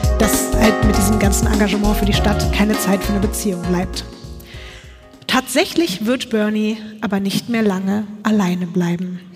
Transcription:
0.03 0.23 F#4 medium
0.03 0.23 G#4 medium
0.03 0.23 C5 medium
0.03 0.23 D#5 medium
0.03 kick medium
0.03 closed hi-hat medium
0.03 tambourine medium
0.22 0.61 C4 loud
0.22 0.61 F#4 medium
0.22 0.62 G#4 medium
0.22 0.62 D#5 loud
0.22 muted fingered electric bass stroke medium
0.22 closed hi-hat soft
0.33 muted fingered electric bass stroke soft
0.33 snare loud
0.33 closed hi-hat medium
0.33 tambourine loud
0.52 0.61 F#1 loud
0.52 0.65 F#4 medium
0.52 0.65 G#4 medium
0.52 0.65 C5 medium
0.52 0.65 D#5 medium
0.52 closed hi-hat soft
0.63 0.94 C4 loud
0.63 0.93 F#4 medium
0.63 0.93 G#4 loud
0.63 0.94 D#5 loud
0.63 closed hi-hat medium
0.63 tambourine medium
0.83 0.91 G#1 medium
0.83 kick medium
0.83 snare medium
0.83 closed hi-hat soft
0.93 1.16 F#1 loud
0.93 2.07 A#3 medium
0.93 2.07 F#4 medium
0.93 2.07 G#4 medium
0.93 2.08 F5 loud
0.93 closed hi-hat medium
0.93 tambourine medium
1.12 closed hi-hat medium
1.24 kick medium
1.24 closed hi-hat medium
1.43 kick medium
1.43 closed hi-hat medium
1.53 snare loud
1.53 closed hi-hat medium
1.53 tambourine loud
1.73 snare medium
1.73 closed hi-hat soft
1.84 1.98 F1 medium
1.84 2.03 F#4 medium
1.84 2.03 G#4 medium
1.84 2.04 A#4 medium
1.84 2.04 F5 medium
1.84 open hi-hat medium
1.84 tambourine medium
2.03 2.11 A#1 loud
2.03 closed hi-hat medium
2.13 2.49 D#2 loud
2.13 2.70 C#4 loud
2.13 2.70 F4 medium
2.13 2.42 F#4 loud
2.13 2.71 F#4 medium
2.13 2.42 C#5 medium
2.13 2.42 D#5 medium
2.13 2.71 D#5 loud
2.13 2.42 F5 loud
2.13 kick loud
2.13 closed hi-hat medium
2.13 tambourine medium
2.33 closed hi-hat medium
2.44 kick medium
2.44 closed hi-hat medium
2.44 tambourine medium
2.62 closed hi-hat soft
2.74 3.02 C#4 loud
2.74 3.02 F4 medium
2.74 3.03 F#4 medium
2.74 3.03 D#5 loud
2.74 snare loud
2.74 closed hi-hat medium
2.74 tambourine loud
2.93 closed hi-hat soft
3.04 3.26 A#1 loud
3.04 3.60 A#3 loud
3.04 3.61 F4 medium
3.04 3.23 G#4 medium
3.04 3.61 G#4 medium
3.04 3.24 A#4 medium
3.04 3.24 C#5 medium
3.04 3.61 C#5 loud
3.04 3.24 F5 medium
3.04 closed hi-hat medium
3.04 tambourine medium
3.22 kick medium
3.22 snare medium
3.22 closed hi-hat soft
3.34 closed hi-hat medium
3.34 tambourine medium
3.53 3.65 G#4 medium
3.53 3.65 A#4 medium
3.53 3.65 C#5 medium
3.53 3.65 F5 medium
3.53 closed hi-hat medium
3.63 4.54 A#3 loud
3.63 4.54 F4 loud
3.63 4.54 G#4 medium
3.63 4.54 C#5 loud
3.63 muted fingered electric bass stroke soft
3.63 kick medium
3.63 closed hi-hat medium
3.83 3.91 G#1 medium
3.83 kick medium
3.83 closed hi-hat medium
3.93 4.08 A#1 loud
3.93 snare loud
3.93 closed hi-hat medium
3.93 tambourine loud
4.13 snare medium
4.13 closed hi-hat soft
4.24 4.38 D#2 loud
4.24 kick medium
4.24 open hi-hat medium
4.24 tambourine medium
4.43 closed hi-hat soft
4.54 4.76 G#1 loud
4.54 4.73 F#4 loud
4.54 4.73 G#4 medium
4.54 4.74 C5 medium
4.54 4.74 D#5 loud
4.54 kick loud
4.54 closed hi-hat medium
4.54 tambourine medium
4.73 closed hi-hat medium
4.84 5.03 F#4 medium
4.84 5.03 G#4 medium
4.84 5.04 C5 medium
4.84 5.04 D#5 medium
4.84 kick medium
4.84 closed hi-hat medium
4.84 tambourine medium
5.02 5.41 C4 loud
5.02 5.41 F#4 medium
5.02 5.41 G#4 medium
5.02 5.42 D#5 loud
5.02 muted fingered electric bass stroke soft
5.02 closed hi-hat soft
5.13 muted fingered electric bass stroke medium
5.13 snare loud
5.13 closed hi-hat medium
5.13 tambourine loud
5.33 5.41 F#1 medium
5.33 5.45 F#4 medium
5.33 5.45 G#4 medium
5.33 5.45 C5 medium
5.33 5.45 D#5 medium
5.33 closed hi-hat soft
5.44 5.74 C4 loud
5.44 5.73 F#4 medium
5.44 5.73 G#4 loud
5.44 5.74 D#5 loud
5.44 open hi-hat medium
5.44 tambourine medium
5.63 5.71 G#1 medium
5.63 kick medium
5.63 closed hi-hat soft
5.73 5.96 F#1 loud
5.73 6.87 A#3 medium
5.73 6.87 F#4 medium
5.73 6.87 G#4 medium
5.73 6.88 F5 loud
5.73 closed hi-hat medium
5.73 tambourine medium
5.92 closed hi-hat soft
6.04 kick medium
6.04 closed hi-hat medium
6.22 kick medium
6.22 closed hi-hat medium
6.33 snare loud
6.33 closed hi-hat medium
6.33 tambourine medium
6.52 snare medium
6.52 closed hi-hat medium
6.64 6.78 F1 loud
6.64 closed hi-hat medium
6.64 tambourine medium
6.82 6.91 C#2 medium
6.82 closed hi-hat medium

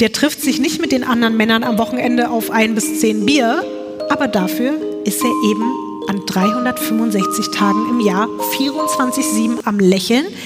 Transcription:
0.43 2.02 D#4 medium
0.84 2.41 G4 medium
1.23 2.82 A#4 medium
1.64 2.82 D#5 medium
2.03 2.81 D#4 medium
2.42 2.82 G4 medium
2.83 4.39 D#4 medium
3.21 4.80 G#4 medium
3.61 5.21 C5 medium
4.00 5.20 D#5 medium
4.40 5.20 D#4 medium
4.81 5.21 G#4 medium
5.21 6.80 D#4 medium
5.21 5.40 C6 medium
5.61 7.20 G4 medium
5.61 6.44 A#5 medium
6.02 7.60 A#4 medium
6.41 7.60 D#5 medium
6.41 7.20 D#6 medium
6.81 7.59 D#4 medium
7.21 7.60 G4 medium
7.21 7.62 D#6 medium
7.60 9.17 D#4 medium
7.60 8.42 C6 medium
8.00 9.57 G#4 medium
8.39 9.60 C5 medium
8.39 8.80 A#5 medium
8.78 9.60 D#5 medium
8.78 9.60 C6 medium
9.18 9.60 D#4 medium

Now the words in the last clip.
Der trifft sich nicht mit den anderen Männern am Wochenende auf ein bis zehn Bier. Aber dafür ist er eben an 365 Tagen im Jahr 24-7 am Lächeln,